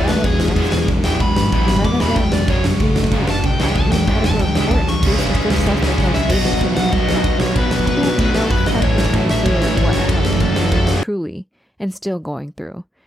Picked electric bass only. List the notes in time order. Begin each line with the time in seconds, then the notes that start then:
Already playing: E1
0.24 E1
0.56 E1
0.73 E1
0.88 E1
1.05 E1
1.21 E1
1.37 G#1
1.52 A1
1.69 G#1
1.84 E1
2.01 E1
2.16 E1
2.33 F1
2.48 F#1
2.80 F#1
3.12 F#1
3.28 F#1
3.44 C2
3.61 C#2
3.76 C#2
3.93 E2
4.08 F#2
4.24 E2
4.39 C#2
4.56 C#2
4.71 C#2
4.88 C#2
5.03 C#2
5.19 C#2
5.35 B1
5.50 C#2
5.66 C#2
5.82 C#2
5.99 C#3
6.14 C#2
6.30 B1
6.46 B1
6.61 B1
6.77 B1
6.93 B1
7.09 B1
7.24 B1
7.39 B1
7.56 B1
7.71 B1
7.87 B1
8.04 B1
8.19 B1
8.50 F#2
8.67 G#1
8.82 A1
8.98 A1
9.14 A1
9.30 A1
9.46 A1
9.62 A1
9.78 G#1
9.94 F#1
10.09 F#1
10.26 F#1
10.40 F#1
10.57 F#1
10.72 F#1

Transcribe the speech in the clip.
I had neck surgery. None of them knew I even had to go to court and face the first suspect I was able to identify. They have no fucking idea what I have endured truly and still going through.